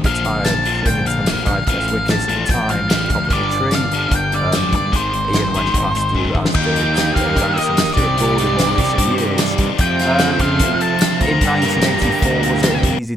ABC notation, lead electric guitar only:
X:1
M:4/4
L:1/8
Q:1/4=148
K:Fmix
V:1 name="Lead electric guitar"
f2 a2 g f3 | f2 a2 g f3 | d2 f2 g d2 d | c6 z2 |
g3 f2 e2 d- | d4- d z3 | g3 f2 a2 b- | b6- b z |]